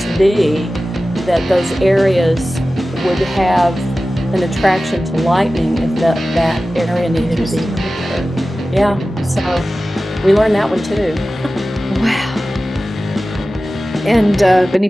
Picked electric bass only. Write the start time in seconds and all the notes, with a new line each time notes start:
Already playing: A#1
0.15 A#1
0.36 A#1
0.56 A#1
0.76 A#1
0.96 A#1
1.16 A#1
1.37 F1
1.57 F1
1.77 F1
1.96 F1
2.17 F1
2.37 F1
2.58 F1
2.76 F1
2.96 D2
3.17 C2
3.37 C2
3.57 C2
3.76 C2
3.97 C2
4.17 C2
4.37 C2
4.57 D#2
4.77 D#2
4.97 D#2
5.17 D#2
5.37 D#2
5.58 D#2
5.77 D#2
5.97 D#2
6.17 D#2
6.37 A#1
6.58 A#1
6.77 A#1
6.97 A#1
7.17 A#1
7.37 A#1
7.56 D#2
7.77 F1
7.96 F1
8.17 F1
8.36 F1
8.55 F1
8.77 F1
8.96 F1
9.16 F1
9.36 F1
9.57 G#1
9.77 G#1
9.96 G#1
10.17 G#1
10.37 D#2
10.57 D#2
10.76 D#2
10.97 D#2
11.17 C2
11.36 C2
11.56 C2
11.76 C2
11.96 C3
12.16 C2
12.36 C2
12.56 C2
12.76 G#1
12.96 G#1
13.15 G#1
13.35 D2
13.55 D#2
13.74 D#2
13.94 D#2
14.14 D2
14.35 C2
14.55 C2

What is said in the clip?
to be that those areas would have an attraction to lightning if that that area needed to be cleared. Yeah, so we learned that one too. Wow. And uh, any